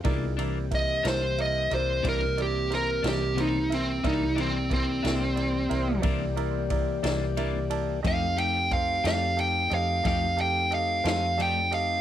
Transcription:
<<
  \new Staff \with { instrumentName = "Lead electric guitar" } { \time 12/8 \key c \mixolydian \tempo 4. = 60 r4 ees''8 c''8 ees''8 c''8 bes'8 g'8 bes'8 g'8 ees'8 c'8 | ees'8 c'8 c'2 r2. | f''8 g''8 f''8 f''8 g''8 f''8 f''8 g''8 f''8 f''8 g''8 f''8 | }
  \new Staff \with { instrumentName = "Upright piano" } { \time 12/8 \key c \mixolydian <e' bes' d''>8 <e' bes' d''>8 <e' bes' e''>8 <e' bes' c''>8 <e' bes' e''>8 <e' bes' d''>8 <e' bes' d''>8 <e' bes' d''>8 <e' bes' c''>8 <e' bes' d''>8 <e' bes' c''>8 <e' bes' e''>8 | <e' bes' e''>8 <e' bes' d''>8 <e' bes' d''>8 <e' bes' e''>8 <e' bes' d''>8 <e' bes' e''>8 <e' bes' d''>8 <e' bes' d''>8 <e' bes' d''>8 <e' bes' d''>8 <e' bes' d'' e''>8 <e' bes' d'' a''>8 | <g' a' ees''>8 <g' a' f''>8 <g' a' c''>8 <g' a' d''>8 <g' a' f''>8 <g' a' ees''>8 <g' a' ees''>8 <g' a' f''>8 <g' a' ees''>8 <g' a' c''>8 <g' a' d''>8 <g' a' ees''>8 | }
  \new Staff \with { instrumentName = "Tonewheel organ" } { \time 12/8 \key c \mixolydian <b ees' f' aes'>8 <e bes c' g'>1~ <e bes c' g'>4. | <e bes g' d''>1. | <a c' ees' g'>1. | }
  \new Staff \with { instrumentName = "Clean electric guitar" } { \time 12/8 \key c \mixolydian <c e bes d'>8 <e bes d'>8 r8 <e bes d'>8 r4 <c e bes d'>8 r4 <e bes d'>8 <c e bes d'>8 r8 | <c e bes d'>8 <e bes d'>8 r8 <e bes d'>8 r4 <c e bes d'>8 r4 <e bes d'>8 <c e bes d'>8 r8 | <f a ees' g'>8 <a ees' g'>8 r8 <a ees' g'>8 r4 <f a ees' g'>8 r4 <a ees' g'>8 <f a ees' g'>8 r8 | }
  \new Staff \with { instrumentName = "Fingered electric bass" } { \clef bass \time 12/8 \key c \mixolydian c,4. c,4 c,8 c,4. c,4. | c,4. c,4 c,8 c,4. c,4. | f,4. f,4 f,8 f,4. f,4. | }
  \new DrumStaff \with { instrumentName = "Drums" } \drummode { \time 12/8 <bd cymr>8 cymr8 <bd cymr>8 <cymr sn>8 cymr8 cymr8 <bd cymr>8 cymr8 <cymr sn>8 <cymr sn>8 cymr8 cymr8 | <bd cymr>8 cymr8 <bd cymr>8 <cymr sn>8 cymr8 cymr8 <bd cymr>8 cymr8 <bd cymr>8 <cymr sn>8 cymr8 cymr8 | <bd cymr>8 cymr8 <bd cymr>8 <cymr sn>8 cymr8 cymr8 <bd cymr sn>8 cymr8 cymr8 <cymr sn>8 cymr8 cymr8 | }
>>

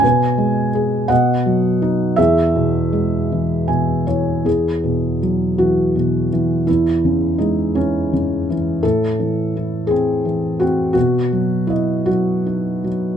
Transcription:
<<
  \new Staff \with { instrumentName = "Felt piano" } { \time 6/8 \key e \major \tempo 4. = 55 << { b'4. dis''4. | gis'2~ gis'8 r8 | r2. | r2. |
r2. | r2. | } \\ { gis''4 r8 fis''4. | e''2~ e''8 r8 | gis'4 r8 fis'4 r8 | e'4 dis'8 cis'4 r8 |
a'4. gis'4 fis'8 | fis'4 e'8 fis'4 r8 | } >> }
  \new Staff \with { instrumentName = "Felt piano" } { \clef bass \time 6/8 \key e \major b,8 gis8 gis'8 b,8 fis8 dis'8 | e,8 b,8 gis8 e8 <b, gis''>8 <e cis''>8 | e,8 b,8 fis8 e8 b,8 e8 | e,8 cis8 gis8 e8 cis8 e8 |
a,8 e8 e'8 c'8 e8 c'8 | b,8 fis8 dis''8 fis8 dis'8 fis8 | }
>>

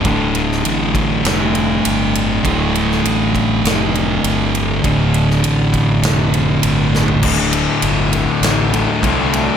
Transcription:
<<
  \new Staff \with { instrumentName = "Synth drone" } { \clef bass \time 4/4 \key c \dorian \tempo 4 = 100 <d g d'>1~ | <d g d'>1~ | <d g d'>1 | <d a d'>1 | }
  \new Staff \with { instrumentName = "Distorted electric guitar" } { \clef bass \time 4/4 \key c \dorian <d, a, d>1 | <d, a, d>1 | <d, a, d>1 | <d, a, d>2~ <d, a, d>8 <d, a, d>8 <d, a, d>4 | }
  \new Staff \with { instrumentName = "Distorted electric guitar" } { \clef bass \time 4/4 \key c \dorian <d, a, d>1 | <d, a, d>1 | <d, a, d>1 | r1 | }
  \new Staff \with { instrumentName = "Distorted electric guitar" } { \clef bass \time 4/4 \key c \dorian r1 | r1 | r1 | <d, a, d>4. <d, a, d>4. <d, a, d>4 | }
  \new Staff \with { instrumentName = "Fingered electric bass" } { \clef bass \time 4/4 \key c \dorian d,,4 a,,4 f,,4 g,,4 | d,,4 a,,4 f,,4 g,,4 | d,,4 a,,4 f,,4 g,,4 | d,,4 g,,4 a,,4 c,4 | }
  \new DrumStaff \with { instrumentName = "Drums" } \drummode { \time 4/4 <bd cymr>8 cymr16 sn16 cymr8 <bd cymr>8 <cymr sn>8 cymr8 cymr8 cymr8 | <bd cymr>8 cymr16 sn16 cymr8 <bd cymr>8 <cymr sn>8 cymr8 cymr8 cymr8 | <bd cymr>8 cymr16 sn16 cymr8 <bd cymr>8 <cymr sn>8 cymr8 cymr8 sn16 tomfh16 | <cymc bd>8 cymr8 cymr8 cymr8 <cymr sn>8 cymr8 <bd cymr>8 cymr8 | }
>>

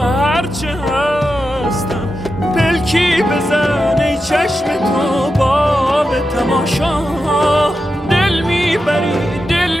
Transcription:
<<
  \new Staff \with { instrumentName = "Grand piano" } { \time 4/4 \key e \mixolydian \tempo 4 = 74 <b' b''>4 <ais' ais''>4 <gis' gis''>4 <fis' fis''>4 | \tuplet 3/2 { <gis' gis''>4 <e' e''>8~ <e' e''>8 <fis' fis''>4 } <gis' gis''>4 r8 <b' b''>8 | \key g \dorian <bes' bes''>4 <a' a''>4 <g' g''>4 <f' f''>4 | }
  \new Staff \with { instrumentName = "Grand piano" } { \clef bass \time 4/4 \key e \mixolydian <gis,, fis gis b dis'>2 <gis,, fis gis b dis'>4 <gis,, fis gis b dis'>4 | <e, fis gis b cis'>2 <e, fis gis b cis'>2 | \key g \dorian <g, f g bes d'>2 <g, f g bes d'>4 <g, f g bes d'>4 | }
>>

